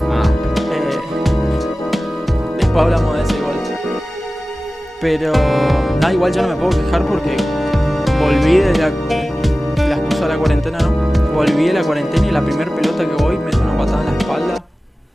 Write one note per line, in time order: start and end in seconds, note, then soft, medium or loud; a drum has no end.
0.00 0.32 C#2 loud
0.00 0.99 E3 medium
0.00 2.59 E3 medium
0.00 1.00 G#3 medium
0.00 1.00 B3 medium
0.00 1.00 D#4 loud
0.00 2.59 C#5 medium
0.00 2.57 D5 medium
0.00 2.59 B5 medium
0.24 kick loud
0.24 shaker medium
0.43 0.55 B1 medium
0.56 snare loud
0.56 snare medium
0.56 closed hi-hat medium
0.91 shaker medium
1.10 1.72 E3 medium
1.10 1.73 G#3 medium
1.10 1.73 B3 medium
1.10 1.73 D#4 loud
1.26 1.53 C#2 loud
1.26 kick loud
1.26 closed hi-hat medium
1.60 shaker medium
1.79 1.91 E3 medium
1.79 1.92 G#3 medium
1.79 1.93 B3 medium
1.79 1.94 D#4 medium
1.92 2.25 E3 medium
1.92 2.25 G#3 medium
1.92 2.25 B3 medium
1.92 2.26 D#4 medium
1.92 snare loud
1.92 closed hi-hat medium
2.26 2.44 B1 medium
2.26 2.59 E3 medium
2.26 2.59 G#3 medium
2.26 2.60 B3 medium
2.26 2.60 D#4 medium
2.26 kick loud
2.26 shaker medium
2.60 3.05 G#1 loud
2.60 2.93 F#3 loud
2.60 2.94 A#3 medium
2.60 2.94 B3 medium
2.60 2.94 D#4 loud
2.60 5.31 G#4 medium
2.60 5.31 A#4 medium
2.60 5.31 F#5 medium
2.60 5.31 A#5 medium
2.60 kick loud
2.60 closed hi-hat loud
2.95 3.75 F#3 medium
2.95 3.76 A#3 medium
2.95 3.76 B3 medium
2.95 3.76 D#4 medium
2.95 shaker medium
3.16 3.27 F#1 medium
3.29 snare loud
3.29 snare medium
3.29 closed hi-hat medium
3.64 shaker medium
3.83 3.98 F#3 medium
3.83 3.98 A#3 medium
3.83 3.99 B3 medium
3.83 3.99 D#4 loud
5.33 6.45 C2 medium
5.33 5.78 C2 loud
5.33 6.45 D#3 medium
5.33 10.77 D#3 medium
5.33 6.45 G3 medium
5.33 6.46 A#3 medium
5.33 5.98 C4 loud
5.33 6.46 D4 loud
5.33 10.77 C5 medium
5.33 8.04 D5 medium
5.33 10.77 A#5 medium
5.33 kick loud
5.33 closed hi-hat medium
5.70 kick loud
5.89 6.00 G1 medium
6.02 snare loud
6.02 snare medium
6.02 closed hi-hat medium
6.38 6.55 A#3 medium
6.56 7.18 C2 medium
6.56 7.18 D#3 medium
6.56 7.18 G3 medium
6.56 7.19 A#3 medium
6.56 7.19 D4 loud
6.71 6.98 C2 loud
6.71 kick loud
6.71 closed hi-hat medium
7.05 8.03 D4 medium
7.24 7.36 C2 medium
7.24 7.37 D#3 medium
7.24 7.38 G3 medium
7.24 7.38 A#3 medium
7.24 7.39 D4 loud
7.38 7.70 C2 medium
7.38 7.70 D#3 medium
7.38 7.71 G3 medium
7.38 7.71 A#3 medium
7.38 7.71 D4 medium
7.38 snare loud
7.38 closed hi-hat medium
7.72 7.89 G1 medium
7.72 8.04 C2 medium
7.72 8.05 D#3 medium
7.72 8.05 G3 medium
7.72 8.05 A#3 medium
7.72 8.05 D4 medium
7.72 kick loud
8.05 8.38 C2 loud
8.05 8.50 C2 loud
8.05 8.38 D#3 medium
8.05 8.39 G3 medium
8.05 8.39 A#3 medium
8.05 8.71 C4 loud
8.05 8.39 D4 loud
8.05 13.48 D5 medium
8.05 kick loud
8.05 closed hi-hat medium
8.40 9.21 C2 medium
8.40 9.21 D#3 medium
8.40 9.21 G3 medium
8.40 9.22 A#3 medium
8.40 9.22 D4 loud
8.40 shaker medium
8.62 8.73 G1 medium
8.74 snare loud
8.74 snare medium
8.74 closed hi-hat medium
9.09 9.27 A#3 loud
9.09 shaker medium
9.28 9.74 C2 medium
9.28 9.74 D#3 medium
9.28 9.74 G3 medium
9.28 9.75 A#3 medium
9.28 9.75 D4 loud
9.44 9.71 C2 medium
9.44 kick loud
9.44 closed hi-hat medium
9.77 9.95 D4 medium
9.77 kick medium
9.77 shaker medium
9.95 10.58 C2 medium
9.95 10.58 D#3 medium
9.95 10.59 G3 medium
9.95 10.59 A#3 medium
9.95 10.59 D4 loud
10.11 snare loud
10.11 closed hi-hat medium
10.45 10.62 A#1 medium
10.45 kick loud
10.45 shaker medium
10.78 11.23 C#2 loud
10.78 11.90 E3 medium
10.78 13.49 E3 medium
10.78 11.90 G#3 medium
10.78 11.91 B3 medium
10.78 11.91 D#4 loud
10.78 13.49 C#5 medium
10.78 13.49 B5 medium
10.78 kick loud
10.78 closed hi-hat loud
11.14 kick loud
11.14 shaker medium
11.34 11.45 B1 medium
11.47 snare loud
11.47 snare medium
11.47 closed hi-hat medium
11.82 shaker medium
12.00 12.63 E3 medium
12.00 12.63 G#3 medium
12.00 12.64 B3 medium
12.00 12.64 D#4 loud
12.16 12.44 C#2 loud
12.16 kick loud
12.16 closed hi-hat medium
12.51 shaker medium
12.69 12.82 E3 medium
12.69 12.82 G#3 medium
12.69 12.83 B3 medium
12.69 12.84 D#4 medium
12.83 13.15 E3 medium
12.83 13.16 G#3 medium
12.83 13.16 B3 medium
12.83 13.17 D#4 medium
12.83 snare loud
12.83 closed hi-hat medium
13.17 13.35 B1 medium
13.17 13.49 E3 medium
13.17 13.50 G#3 medium
13.17 13.50 B3 medium
13.17 13.51 D#4 medium
13.17 kick loud
13.17 shaker soft
13.52 13.96 G#1 loud
13.52 13.84 F#3 loud
13.52 13.84 A#3 medium
13.52 13.85 B3 medium
13.52 13.85 D#4 loud
13.52 14.58 G#4 medium
13.52 14.58 A#4 medium
13.52 14.58 F#5 medium
13.52 14.58 A#5 medium
13.52 kick loud
13.52 closed hi-hat medium
13.85 14.58 F#3 medium
13.85 14.58 A#3 medium
13.85 14.58 B3 medium
13.85 14.58 D#4 medium
13.85 shaker medium
14.07 14.18 F#1 medium
14.20 snare loud
14.20 snare medium
14.20 closed hi-hat medium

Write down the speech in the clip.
Ah, Eh, después hablamos de eso igual. Pero, nada, igual yo no me puedo quejar porque volví de la, la excusa de la cuarentena, ¿no? Volví de la cuarentena y la primera pelota que voy meto una patada en la espalda.